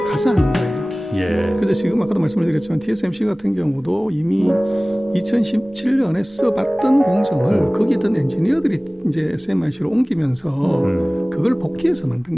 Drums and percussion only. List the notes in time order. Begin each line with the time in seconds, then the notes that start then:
0.13 closed hi-hat, shaker
0.38 kick, closed hi-hat, shaker
0.53 finger snap, snare, shaker
0.57 closed hi-hat
0.76 shaker
0.91 open hi-hat
1.14 shaker